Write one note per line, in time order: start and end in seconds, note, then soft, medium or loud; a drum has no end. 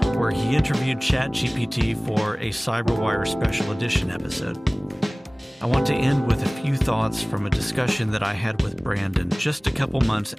0.00 0.53 A1 loud
0.00 2.83 A2 medium
0.00 2.83 A3 medium
0.00 2.84 C4 medium
0.00 2.85 G4 medium
0.00 kick loud
0.00 closed hi-hat loud
0.05 2.85 B4 medium
0.39 closed hi-hat medium
0.59 0.72 G1 medium
0.59 kick medium
0.74 snare loud
0.74 closed hi-hat loud
0.96 1.01 A1 soft
1.10 1.73 A1 loud
1.10 kick loud
1.10 closed hi-hat medium
1.46 closed hi-hat loud
1.81 2.13 A1 loud
1.81 kick medium
1.81 closed hi-hat medium
2.17 snare loud
2.17 closed hi-hat medium
2.53 closed hi-hat medium
2.85 3.39 F1 loud
2.85 5.68 F3 medium
2.85 5.69 C4 medium
2.85 5.70 E4 medium
2.85 kick loud
2.85 closed hi-hat loud
2.89 5.70 G4 medium
2.89 2.97 G#4 medium
2.97 5.74 A4 medium
3.25 closed hi-hat medium
3.45 3.58 F1 medium
3.45 kick medium
3.59 snare loud
3.59 closed hi-hat loud
3.81 3.87 E1 medium
3.95 4.59 E1 loud
3.95 kick loud
3.95 closed hi-hat medium
4.31 closed hi-hat loud
4.67 4.99 G1 loud
4.67 kick medium
4.67 closed hi-hat medium
5.02 snare loud
5.02 closed hi-hat medium
5.39 open hi-hat medium
5.71 6.24 A1 loud
5.71 8.54 A2 medium
5.71 8.55 A3 medium
5.71 8.55 C4 medium
5.71 kick loud
5.71 closed hi-hat loud
5.75 8.56 G4 medium
5.75 8.57 B4 medium
6.10 closed hi-hat medium
6.30 6.44 G1 medium
6.30 kick medium
6.45 snare loud
6.45 closed hi-hat loud
6.67 6.73 A1 soft
6.81 7.45 A1 medium
6.81 kick loud
6.81 closed hi-hat medium
7.17 closed hi-hat loud
7.52 7.84 A1 loud
7.52 kick medium
7.52 closed hi-hat medium
7.88 snare loud
7.88 closed hi-hat medium
8.25 closed hi-hat medium
8.59 9.10 F1 loud
8.59 kick loud
8.59 closed hi-hat loud
8.96 closed hi-hat medium
9.16 9.29 F1 medium
9.16 kick medium
9.31 snare loud
9.31 closed hi-hat medium
9.53 9.58 E1 soft
9.67 10.21 E1 loud
9.67 kick loud
9.67 snare soft
9.67 closed hi-hat medium
10.01 kick medium
10.01 closed hi-hat loud